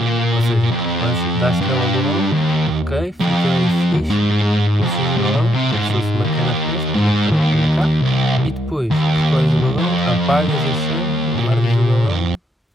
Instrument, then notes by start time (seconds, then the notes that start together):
distorted electric guitar
0.00 A#2
0.72 F2
1.61 G2
2.32 D#2
2.68 D#2
3.21 F2
3.94 D#2
4.10 G#2
4.82 F2
5.17 G#2
5.35 A#2
5.53 C3
5.72 G#2
5.89 G#2
6.24 D#2
6.95 G#2
7.31 D#2
8.02 C2
8.38 C2
8.91 D#2
9.61 C2
9.78 F2
10.49 D#2
11.39 A#2
12.10 F2